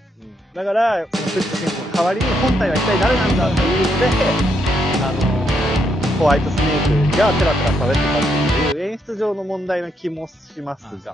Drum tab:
CC |----------------|x---x---x---x-x-|x---x---x---x---|x---x---x---x---|
SD |--------ooooo-o-|----o-------o---|----o-------o---|----o-------o---|
BD |----------------|o-o---o-o-o---o-|o-o---o-o-o---o-|o-o---o-o-o---o-|